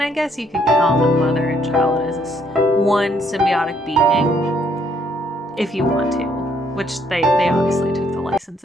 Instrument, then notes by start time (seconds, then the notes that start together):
upright piano
Already playing: G2 D3 A3 F4 B4
0.55 G#5
0.67 D5 E5 A5
0.89 C2 C3
0.94 E3 D4
1.00 B4
1.73 B4 E5 G5
2.56 G4 B4 E5
3.39 G5
3.96 D5 F5 A#5
4.14 G2 D3
4.20 A#3 F4
4.26 A#4
5.79 C2 C3
5.84 A#3 E4
5.90 D5
7.23 C5 D5 A5
7.45 F2 C3
7.50 A3 G4
7.55 D5
8.32 C5 D5 G5